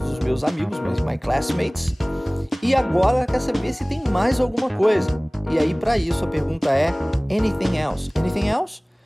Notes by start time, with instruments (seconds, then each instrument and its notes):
Already playing: analog synth bass G#1, tine electric piano B3 D#4 F#4 A#4
0.21 analog synth bass G#1, kick, closed hi-hat
0.46 analog synth bass G#2, snare, clap, closed hi-hat
0.59 analog synth bass G#2
0.72 tine electric piano B3 D#4 F#4 A#4, closed hi-hat
0.85 analog synth bass F#2
0.98 analog synth bass D#2, kick, closed hi-hat
1.23 analog synth bass G#1, closed hi-hat
1.36 tine electric piano B3 D#4 F#4 A#4
1.49 analog synth bass D#2, snare, clap, closed hi-hat
1.75 analog synth bass E1, open hi-hat
1.88 kick
2.00 analog synth bass F#1, tine electric piano C#4 E4 G#4 A#4, kick, closed hi-hat
2.26 analog synth bass F#1, closed hi-hat
2.51 analog synth bass F#2, snare, clap, closed hi-hat
2.64 analog synth bass F#2
2.77 tine electric piano C#4 E4 G#4 A#4, kick, closed hi-hat
2.90 analog synth bass D#2
3.03 analog synth bass C#2, kick, closed hi-hat
3.28 analog synth bass F#1, tine electric piano C#4 E4 G#4 A#4, kick, closed hi-hat
3.54 analog synth bass A#1, tine electric piano F#5, snare, clap, closed hi-hat
3.80 analog synth bass F#1, tine electric piano G#5, open hi-hat
4.05 analog synth bass G#1, tine electric piano B3 D#4 F#4 A#4, kick, closed hi-hat
4.31 analog synth bass G#1, kick, closed hi-hat
4.57 analog synth bass G#2, snare, clap, closed hi-hat
4.70 analog synth bass G#2
4.82 tine electric piano B3 D#4 F#4 A#4, closed hi-hat
4.95 analog synth bass F#2
5.08 analog synth bass D#2, kick, closed hi-hat
5.34 analog synth bass G#1, closed hi-hat
5.46 tine electric piano B3 D#4 F#4 A#4
5.60 analog synth bass D#2, snare, clap, closed hi-hat
5.85 analog synth bass E1, open hi-hat
5.98 kick
6.10 analog synth bass F#1, tine electric piano C#4 E4 G#4 A#4, kick, closed hi-hat
6.36 analog synth bass F#1, closed hi-hat
6.62 analog synth bass F#2, snare, clap, closed hi-hat
6.75 analog synth bass F#2
6.87 tine electric piano C#4 E4 G#4 A#4, kick, open hi-hat
7.00 analog synth bass D#2
7.13 analog synth bass C#2, kick, closed hi-hat
7.38 analog synth bass F#1, tine electric piano C#4 E4 G#4 A#4, kick, closed hi-hat
7.65 analog synth bass A#1, snare, clap, closed hi-hat
7.90 analog synth bass F#1, open hi-hat
8.15 analog synth bass G#1, tine electric piano B3 D#4 F#4 A#4, kick, closed hi-hat
8.41 analog synth bass G#1, kick, closed hi-hat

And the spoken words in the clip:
dos meus amigos, my, my classmates, e agora ela quer saber se tem mais alguma coisa. E aí, para isso, a pergunta é: anything else. Anything else?